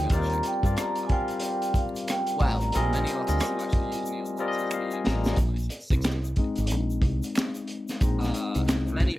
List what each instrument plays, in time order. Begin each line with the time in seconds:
Already playing: tine electric piano F3 A#3 D#4 G#4 C5, vibraphone G5
0.10 fretless electric bass D#2, tine electric piano G3 C4 F4 A#4 D5, kick, closed hi-hat, shaker
0.14 vibraphone A#5
0.29 closed hi-hat, shaker
0.43 closed hi-hat, shaker
0.47 vibraphone G5
0.63 fretless electric bass G2, tine electric piano G3 C4 F4 A#4 D5, kick, closed hi-hat, shaker
0.73 vibraphone A5, closed hi-hat
0.78 vibraphone A#5, finger snap, cross-stick, shaker
0.95 closed hi-hat, shaker
1.06 tine electric piano G3, vibraphone G#5, kick, closed hi-hat
1.11 tine electric piano C4 F4 A#4 F5, vibraphone G5
1.28 closed hi-hat, shaker
1.40 closed hi-hat, shaker
1.62 closed hi-hat, shaker
1.74 kick, closed hi-hat, shaker
1.78 vibraphone F5
1.96 closed hi-hat, shaker
2.08 vibraphone G5, finger snap, cross-stick, closed hi-hat, shaker
2.27 closed hi-hat, shaker
2.39 fretless electric bass A1, kick, open hi-hat
2.44 vibraphone A#5
2.61 cross-stick, closed hi-hat, shaker
2.72 fretless electric bass A#1, tine electric piano G3 C4 F4 A#4, closed hi-hat, shaker
2.76 tine electric piano D#5, vibraphone G#5
2.93 cross-stick, closed hi-hat, shaker
3.07 closed hi-hat, shaker
3.27 fretless electric bass D2, tine electric piano G3 C4 F4 A#4 D#5, closed hi-hat, shaker
3.40 finger snap, cross-stick, closed hi-hat, shaker
3.59 closed hi-hat, shaker
3.72 kick, closed hi-hat
3.92 closed hi-hat, shaker
4.06 shaker
4.26 shaker
4.37 tine electric piano G3 C4 F4 A#4 D#5, shaker
4.42 tine electric piano D5
4.48 tine electric piano D#5
4.58 shaker
4.71 tine electric piano F5, finger snap, shaker
4.91 tine electric piano G#5, shaker
5.06 fretless electric bass A1, tine electric piano A#5, snare
5.24 snare, shaker
5.36 fretless electric bass A#1, kick, closed hi-hat, shaker
5.56 closed hi-hat, shaker
5.70 closed hi-hat, shaker
5.90 fretless electric bass C2, kick, closed hi-hat, shaker
6.04 finger snap, snare, clap, closed hi-hat, shaker
6.24 shaker
6.36 tine electric piano G#3 C4 D#4, muted fretless electric bass stroke, kick, closed hi-hat
6.55 fretless electric bass G#1, closed hi-hat, shaker
6.67 closed hi-hat, shaker
6.71 fretless electric bass A#1
6.90 shaker
7.02 fretless electric bass C2, kick, closed hi-hat
7.23 closed hi-hat, shaker
7.35 finger snap, snare, clap, closed hi-hat, shaker
7.54 closed hi-hat, shaker
7.67 closed hi-hat
7.88 snare, closed hi-hat, shaker
8.01 fretless electric bass A#1, tine electric piano G#3 C4 D#4, kick, closed hi-hat, shaker
8.21 snare, closed hi-hat, shaker
8.34 closed hi-hat, shaker
8.54 fretless electric bass C2, closed hi-hat, shaker
8.68 finger snap, snare, clap, closed hi-hat, shaker
8.88 shaker
9.00 kick, closed hi-hat